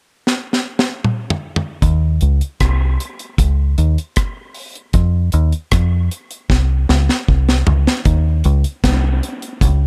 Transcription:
0.27 snare medium
0.53 snare medium
0.79 snare medium
1.04 mid tom medium
1.30 floor tom loud
1.56 floor tom medium
1.82 2.18 D#2 loud
1.82 kick loud
1.82 closed hi-hat medium
2.21 2.40 C#2 medium
2.21 closed hi-hat medium
2.41 closed hi-hat soft
2.60 2.96 C2 medium
2.60 kick loud
2.60 cross-stick loud
2.60 closed hi-hat medium
3.00 closed hi-hat medium
3.19 closed hi-hat medium
3.38 3.74 C#2 medium
3.38 kick loud
3.38 closed hi-hat medium
3.78 3.96 D#2 medium
3.78 closed hi-hat medium
3.98 closed hi-hat medium
4.16 kick loud
4.16 cross-stick loud
4.16 closed hi-hat medium
4.55 open hi-hat medium
4.75 closed hi-hat soft
4.93 5.30 F2 loud
4.93 kick loud
4.93 closed hi-hat medium
5.32 5.52 D#2 medium
5.32 closed hi-hat medium
5.52 closed hi-hat soft
5.71 6.08 F2 medium
5.71 kick loud
5.71 cross-stick loud
5.71 closed hi-hat medium
6.11 closed hi-hat medium
6.31 closed hi-hat medium
6.50 6.86 C2 medium
6.50 kick loud
6.50 snare medium
6.89 7.08 C#2 medium
6.89 snare medium
7.09 snare medium
7.28 7.64 C2 medium
7.28 kick loud
7.49 snare medium
7.67 7.86 C#2 medium
7.67 floor tom medium
7.87 snare medium
8.05 8.42 D#2 loud
8.05 kick loud
8.05 closed hi-hat medium
8.44 8.63 C#2 loud
8.44 closed hi-hat medium
8.64 closed hi-hat medium
8.84 9.20 C2 loud
8.84 kick loud
8.84 snare loud
8.84 closed hi-hat medium
9.23 closed hi-hat medium
9.42 closed hi-hat medium
9.61 9.86 C#2 medium
9.61 kick loud
9.61 closed hi-hat medium

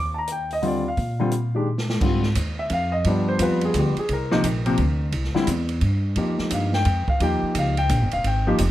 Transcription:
0.00 0.93 D#2 medium
0.00 0.16 D6 medium
0.18 0.29 A#5 medium
0.27 closed hi-hat medium
0.32 0.52 G5 medium
0.51 0.64 D#5 medium
0.51 open hi-hat soft
0.62 0.82 D3 medium
0.62 0.83 G3 medium
0.62 0.83 C4 medium
0.62 0.83 F4 medium
0.62 open hi-hat soft
0.67 0.87 D5 medium
0.88 1.64 F5 medium
0.97 1.97 A#2 medium
0.97 kick soft
0.97 open hi-hat soft
1.20 1.31 D3 medium
1.20 1.31 G3 medium
1.20 1.31 C4 medium
1.20 1.31 F4 medium
1.31 closed hi-hat medium
1.55 1.66 D#3 medium
1.55 1.66 G#3 medium
1.55 1.66 D4 medium
1.55 1.66 G4 medium
1.78 snare medium
1.90 snare medium
2.01 2.35 G#2 medium
2.01 2.22 D3 medium
2.01 2.22 G3 soft
2.01 2.22 C4 medium
2.01 2.22 F4 medium
2.01 kick medium
2.01 crash medium
2.23 snare soft
2.35 2.69 D#2 medium
2.35 kick soft
2.35 hi-hat pedal medium
2.35 ride medium
2.59 2.71 E5 medium
2.70 3.04 F2 medium
2.70 2.93 F5 medium
2.70 kick soft
2.70 ride medium
2.92 3.05 D#5 medium
3.04 3.38 G2 medium
3.04 3.39 F3 medium
3.04 3.39 G3 medium
3.04 3.39 B3 medium
3.04 3.40 D4 medium
3.04 3.28 D5 medium
3.04 kick soft
3.04 ride medium
3.28 3.40 C5 medium
3.39 3.73 F2 medium
3.39 3.93 F3 medium
3.39 3.93 G3 medium
3.39 3.93 B3 medium
3.39 3.93 F4 medium
3.39 3.63 B4 medium
3.39 kick soft
3.39 hi-hat pedal medium
3.39 ride medium
3.61 3.76 G#4 medium
3.61 ride soft
3.74 3.95 D2 medium
3.74 kick soft
3.74 hi-hat pedal medium
3.74 ride medium
3.79 3.98 G4 medium
3.96 4.10 G#4 medium
3.96 muted upright bass stroke soft
3.96 ride soft
4.09 4.43 C2 medium
4.09 kick soft
4.09 ride medium
4.13 5.11 A#4 medium
4.31 4.43 C3 medium
4.31 4.43 F3 medium
4.31 4.43 A#3 medium
4.31 4.43 D#4 loud
4.31 snare soft
4.43 4.77 A#1 medium
4.43 kick soft
4.43 hi-hat pedal medium
4.43 ride medium
4.66 4.77 C3 medium
4.66 4.77 F3 medium
4.66 4.77 A#3 medium
4.66 4.77 C4 medium
4.66 ride soft
4.78 5.12 D2 medium
4.78 kick soft
4.78 ride medium
5.12 5.33 C2 medium
5.12 kick soft
5.12 ride medium
5.24 snare soft
5.35 5.46 D3 medium
5.35 5.46 G3 medium
5.35 5.47 C4 medium
5.35 5.47 E4 medium
5.35 muted upright bass stroke soft
5.35 snare soft
5.47 5.81 E2 medium
5.47 kick soft
5.47 hi-hat pedal medium
5.47 ride medium
5.69 ride soft
5.81 6.15 G2 medium
5.81 kick soft
5.81 ride medium
6.16 6.37 F2 medium
6.16 6.69 F3 medium
6.16 6.69 A#3 medium
6.16 6.69 D#4 soft
6.16 6.69 G4 medium
6.16 kick soft
6.16 ride medium
6.38 muted upright bass stroke soft
6.38 snare soft
6.50 6.85 G2 medium
6.50 6.74 F5 medium
6.50 kick soft
6.50 hi-hat pedal medium
6.50 ride medium
6.73 7.06 G5 medium
6.73 snare medium
6.85 7.06 F2 medium
6.85 kick soft
6.85 ride medium
7.08 7.21 F5 medium
7.08 muted upright bass stroke soft
7.08 kick medium
7.20 7.41 D#2 medium
7.20 7.73 F3 medium
7.20 7.73 A#3 soft
7.20 7.73 D#4 soft
7.20 7.74 G4 medium
7.20 7.54 G5 medium
7.20 kick soft
7.20 ride medium
7.42 muted upright bass stroke soft
7.55 7.89 C#2 medium
7.55 kick soft
7.55 hi-hat pedal medium
7.55 ride medium
7.59 7.79 F5 medium
7.77 8.10 G5 medium
7.77 ride soft
7.89 8.01 A#1 loud
7.89 kick soft
7.89 hi-hat pedal soft
7.89 ride medium
8.01 8.12 G1 medium
8.11 8.24 D#1 medium
8.11 8.25 F5 medium
8.11 ride soft
8.24 8.58 G#1 medium
8.24 8.58 G5 medium
8.24 kick soft
8.24 ride medium
8.47 8.58 F3 medium
8.47 8.58 A#3 medium
8.47 8.58 D#4 medium
8.47 8.58 G4 medium
8.58 8.70 F1 medium
8.58 kick soft
8.58 hi-hat pedal medium
8.58 ride medium

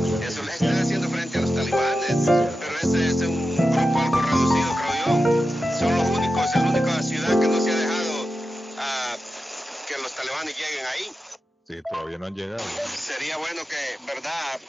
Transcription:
0.00 0.11 F2 soft
0.00 0.12 C3 soft
0.00 0.12 A3 medium
0.61 1.14 C3 soft
0.61 1.14 E3 soft
0.61 1.14 A#3 medium
1.34 1.59 F2 soft
1.34 1.60 C3 soft
1.34 1.60 A3 soft
1.72 2.24 G4 medium
1.72 2.24 C5 medium
1.72 2.24 G5 medium
2.08 2.33 A#2 soft
2.08 2.34 D3 soft
2.08 2.34 F3 medium
2.27 2.39 F4 medium
2.27 2.39 C5 medium
2.27 2.39 D5 medium
2.27 2.39 F5 medium
2.83 3.54 F2 medium
2.83 3.54 C3 soft
2.83 3.54 A3 medium
3.58 4.28 C3 medium
3.58 4.29 E3 soft
3.58 4.29 A#3 medium
3.58 3.76 E5 medium
3.77 3.95 G5 medium
3.95 4.13 A#5 medium
4.13 4.31 D6 loud
4.32 4.56 F2 medium
4.32 4.57 C3 soft
4.32 4.57 A3 medium
4.32 4.50 C6 medium
4.51 4.69 A#5 medium
4.70 4.88 A5 medium
4.88 5.06 G5 medium
5.06 5.77 A#2 soft
5.06 5.77 D3 soft
5.06 5.77 F3 medium
5.06 5.24 F5 medium
5.25 5.36 A#4 medium
5.62 5.80 E5 medium
5.80 6.33 F2 soft
5.80 6.34 C3 soft
5.80 6.34 A3 medium
5.80 5.99 F5 medium
6.00 6.17 G5 medium
6.18 6.36 A5 medium
6.37 6.54 F#5 medium
6.54 7.25 C3 soft
6.54 7.25 E3 soft
6.54 7.26 A#3 soft
6.54 6.73 G5 medium
6.74 6.85 C5 medium
7.27 11.71 A3 medium
7.27 11.72 C4 medium
7.27 11.73 F4 medium
7.27 11.73 G4 medium

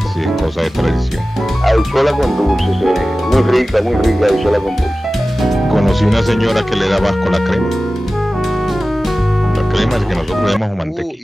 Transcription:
0.01 0.38 F#2 medium
0.01 ride medium
0.05 0.38 A5 medium
0.25 0.37 D3 medium
0.25 0.37 G#3 medium
0.25 0.38 C#4 medium
0.25 0.38 E4 medium
0.38 0.74 D2 medium
0.38 ride medium
0.62 snare soft
0.75 1.11 B1 medium
0.75 0.97 F#3 medium
0.75 0.98 B3 medium
0.75 0.98 E4 medium
0.75 0.98 G#4 medium
0.75 ride medium
1.11 1.48 A1 medium
1.11 hi-hat pedal medium
1.11 ride medium
1.17 1.38 A5 medium
1.36 1.47 G#3 medium
1.36 1.47 C#4 medium
1.36 1.48 F#4 medium
1.36 1.48 A4 medium
1.36 1.50 B5 medium
1.36 ride soft
1.48 1.84 B1 medium
1.48 ride medium
1.55 1.75 C#6 medium
1.78 1.87 D6 loud
1.85 2.21 C#2 medium
1.85 hi-hat pedal medium
1.85 ride medium
1.91 2.12 B5 medium
2.10 2.23 G#5 medium
2.10 ride soft
2.22 2.57 D2 medium
2.22 2.79 F#3 medium
2.22 2.79 B3 medium
2.22 2.79 E4 medium
2.22 2.80 G#4 medium
2.22 ride medium
2.27 2.48 A5 medium
2.46 2.60 G#5 loud
2.46 kick medium
2.58 2.81 F#2 medium
2.58 ride medium
2.63 2.84 F#5 medium
2.84 3.30 C#4 medium
2.84 3.30 F#4 medium
2.84 3.30 G#4 medium
2.84 3.31 A4 medium
2.84 2.96 G#5 medium
2.84 muted upright bass stroke soft
2.96 3.31 E2 loud
2.96 ride medium
3.00 3.21 A5 medium
3.19 3.55 C#6 loud
3.19 ride soft
3.32 3.54 G#2 medium
3.32 3.54 F#3 medium
3.32 3.54 B3 medium
3.32 3.55 E4 medium
3.32 3.55 G#4 medium
3.32 hi-hat pedal medium
3.32 ride medium
3.56 muted upright bass stroke soft
3.56 ride soft
3.68 4.04 F#2 medium
3.68 ride medium
3.92 4.27 E3 medium
3.92 4.27 A3 medium
3.92 4.27 D4 medium
3.92 4.27 F#4 medium
3.92 kick soft
4.04 4.27 F2 medium
4.04 hi-hat pedal medium
4.04 ride medium
4.28 4.41 E3 medium
4.28 4.41 A3 medium
4.28 4.41 D4 medium
4.28 4.42 F#4 medium
4.28 muted upright bass stroke soft
4.28 ride medium
4.42 4.64 E2 medium
4.42 4.67 A5 medium
4.65 4.79 F#5 medium
4.65 muted upright bass stroke soft
4.78 5.13 D#2 loud
4.78 ride medium
4.82 5.03 G5 loud
5.04 5.15 E5 loud
5.14 5.50 B1 loud
5.14 hi-hat pedal medium
5.14 ride medium
5.19 5.40 D#5 medium
5.26 snare soft
5.38 5.85 C#3 medium
5.38 5.86 F#3 medium
5.38 5.86 B3 medium
5.38 5.86 D#4 loud
5.38 5.53 F#5 medium
5.38 snare medium
5.38 ride medium
5.51 5.87 A1 medium
5.51 hi-hat pedal medium
5.55 5.68 G5 medium
5.63 mid tom medium
5.75 mid tom medium
5.87 6.94 G#1 medium
5.87 6.16 G#3 medium
5.87 6.16 B4 medium
5.87 kick medium
5.87 crash medium
6.11 6.50 F#3 medium
6.11 6.50 A#4 medium
6.11 kick medium
6.11 ride medium
6.25 6.46 F#3 medium
6.25 6.46 B3 medium
6.25 6.47 F4 medium
6.25 6.47 A#4 medium
6.25 hi-hat pedal medium
6.49 6.65 F3 medium
6.49 6.64 G#4 medium
6.49 snare soft
6.49 ride medium
6.63 6.89 D#3 medium
6.63 6.89 F#4 medium
6.87 7.96 F#3 medium
6.87 7.96 A#4 medium
6.97 8.04 D#2 medium
6.97 ride medium
7.34 ride medium
7.58 8.05 C#3 medium
7.58 8.05 F#3 medium
7.58 8.06 B3 medium
7.58 8.06 F4 medium
7.71 hi-hat pedal medium
7.71 ride medium
7.96 ride soft
8.07 9.01 G#1 medium
8.07 8.32 D#3 medium
8.07 ride medium
8.11 8.35 G#4 medium
8.32 8.71 D#3 medium
8.32 8.66 F#3 medium
8.32 8.67 A#3 medium
8.32 8.67 D#4 medium
8.32 8.73 F#4 medium
8.32 8.67 G#4 medium
8.44 hi-hat pedal soft
8.44 ride medium
8.68 8.81 C#3 medium
8.68 8.80 D#3 medium
8.68 8.80 G#3 medium
8.68 8.81 C#4 medium
8.68 8.84 F4 medium
8.68 8.81 F#4 medium
8.68 snare soft
8.68 ride soft
8.79 9.04 B2 medium
8.79 9.06 D#4 medium
8.79 ride soft
9.04 9.17 F#1 medium
9.04 10.11 D#3 medium
9.04 10.12 F#4 medium
9.04 snare medium
9.04 ride medium
9.18 10.24 G#1 medium
9.42 9.76 F#3 medium
9.42 9.76 A#3 soft
9.42 9.77 D#4 medium
9.42 9.77 G#4 medium
9.55 ride medium
9.78 9.90 D#3 medium
9.78 9.90 G#3 medium
9.78 9.90 C#4 medium
9.78 9.91 F#4 medium
9.91 hi-hat pedal medium
9.91 ride medium
10.15 ride soft
10.28 10.56 G#1 medium
10.28 10.50 F3 medium
10.28 10.51 A#3 soft
10.28 10.51 B3 medium
10.28 10.51 D#4 medium
10.28 10.51 G#4 medium
10.28 10.52 D#5 medium
10.28 ride medium
10.53 10.56 C#5 medium
10.53 ride soft

